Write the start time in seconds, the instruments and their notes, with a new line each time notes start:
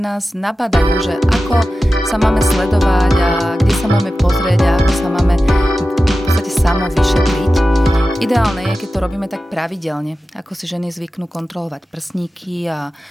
0.73 analog synth bass E1, tine electric piano D4 F#4 G4 B4, tonewheel organ E4 G4 B4 D5, kick, closed hi-hat
1.03 analog synth bass E2, closed hi-hat
1.22 analog synth bass E2, kick, closed hi-hat
1.32 analog synth bass E2, snare, closed hi-hat
1.52 analog synth bass E2, tonewheel organ E4 G4 B4 D5
1.62 closed hi-hat
1.82 analog synth bass E1, kick, closed hi-hat
1.92 tonewheel organ E4 G4 B4 D5, closed hi-hat
2.12 analog synth bass G1
2.22 analog synth bass G1, tine electric piano D4 F#4 G4 B4, kick, closed hi-hat
2.41 tonewheel organ E4 G4 B4 D5, kick, closed hi-hat
2.51 snare, closed hi-hat
2.71 analog synth bass E2
2.81 analog synth bass A1, tine electric piano C#4 E4 G4 B4, closed hi-hat
3.00 closed hi-hat
3.10 tonewheel organ E4 G4 A4 C#5, kick, closed hi-hat
3.40 analog synth bass A2, closed hi-hat
3.60 analog synth bass A2, kick, closed hi-hat
3.70 analog synth bass A2, snare, closed hi-hat
3.89 analog synth bass A2, tonewheel organ E4 G4 A4 C#5
4.00 closed hi-hat
4.19 analog synth bass A1, kick, closed hi-hat
4.29 analog synth bass A2, tonewheel organ E4 G4 A4 C#5, closed hi-hat
4.50 analog synth bass A2
4.59 tine electric piano C#4 E4 G4 C#5, kick, closed hi-hat
4.79 analog synth bass A1, tonewheel organ E4 G4 A4 C#5, kick, closed hi-hat
4.89 snare, closed hi-hat
5.19 analog synth bass A1, kick, closed hi-hat
5.38 analog synth bass F#1, closed hi-hat
5.48 analog synth bass E1, tine electric piano D4 F#4 G4 B4, tonewheel organ E4 G4 B4 D5, kick, closed hi-hat
5.78 analog synth bass E2, closed hi-hat
5.98 analog synth bass E2, kick, closed hi-hat
6.08 analog synth bass E2, snare, closed hi-hat
6.27 analog synth bass E2, tonewheel organ E4 G4 B4 D5
6.37 closed hi-hat
6.57 analog synth bass E1, kick, closed hi-hat
6.67 tonewheel organ E4 G4 B4 D5, closed hi-hat
6.87 analog synth bass G1
6.97 analog synth bass G1, tine electric piano D4 F#4 G4 B4, kick, closed hi-hat
7.16 tonewheel organ E4 G4 B4 D5, kick, closed hi-hat
7.26 snare, closed hi-hat
7.47 analog synth bass E2
7.56 analog synth bass A1, tine electric piano C#4 E4 G4 B4, closed hi-hat
7.76 closed hi-hat
7.85 tonewheel organ E4 G4 A4 C#5, kick, closed hi-hat
8.15 analog synth bass A2, closed hi-hat
8.35 analog synth bass A2, kick, closed hi-hat
8.45 analog synth bass A2, snare, closed hi-hat
8.64 analog synth bass A2, tonewheel organ E4 G4 A4 C#5
8.75 open hi-hat
8.94 analog synth bass A1, kick, closed hi-hat
9.34 tine electric piano C#4 E4 G4 B4
9.84 tine electric piano F#4 B4
9.94 tine electric piano G4 C#5
10.14 tine electric piano B4 E5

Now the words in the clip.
nás nabadajú, že ako sa máme sledovať a kde sa máme pozrieť a ako sa máme podstate samo vyšetriť. Ideálne je, keď to robíme tak pravidelne. Ako si ženy zvyknú kontrolovať prsníky a